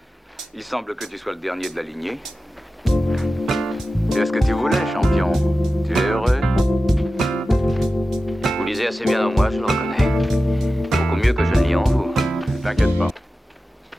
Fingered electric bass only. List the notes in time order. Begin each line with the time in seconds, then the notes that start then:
2.87 F1
3.79 muted fingered electric bass stroke
3.95 A1
5.03 D2
5.34 D2
5.97 C2
6.43 B1
6.58 C2
6.89 D2
7.51 G1
9.99 C2
10.30 C2
10.93 E2
11.39 E2
11.54 D2
11.86 C2
12.79 F2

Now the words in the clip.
il semble que tu sois le dernier de la lignée. Tu as ce que tu voulais, champion. Tu es heureux Vous lisez assez bien en moi, je le reconnais. Beaucoup mieux que je ne lis en vous. T'inquiète pas.